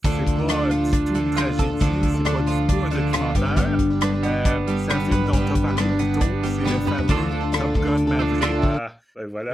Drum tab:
HH |x-x-x-x-x-x-x-x-|x-x-x-x-x-x-x-x-|x-x-x-x-x-x-x-x-|x-x-x-x-x-x-----|
SD |----r-------r---|----r-------r---|----r-------r---|----r-------o---|
T1 |----------------|----------------|----------------|-------------o--|
T2 |----------------|----------------|----------------|--------------o-|
FT |----------------|----------------|----------------|---------------o|
BD |o-o-----o-----o-|o-o-----o-----o-|o-o-----o-----o-|o-o-----o-------|

HH |x---x---x---x---|
SD |----r-------r---|
T1 |----------------|
T2 |----------------|
FT |----------------|
BD |o-----o-------o-|